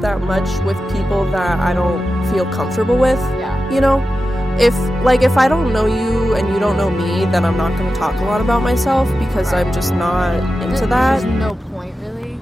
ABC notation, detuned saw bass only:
X:1
M:4/4
L:1/8
Q:1/4=104
K:F#m
V:1 name="Detuned saw bass" clef=bass
F,,, F,,, F,, F,,, F,,, F,,, C,, C,, | F,, F,, F,,, F,,, F,,, F,,, F,,, F,,, | F,,, F,,, F,, F,,, F,,, F,,, D,, D,, | F,, F,, F,,, F,,, F,,, F,,, C,, C,, |
F,,, F,,, F,, F,,, F,,, F,,, D,, D,, |]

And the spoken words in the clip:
that much with people that I don't feel comfortable with. Yeah. You know, if like if I don't know you and you don't know me, then I'm not going to talk a lot about myself because Right. I'm just not into There- that. There's no point really.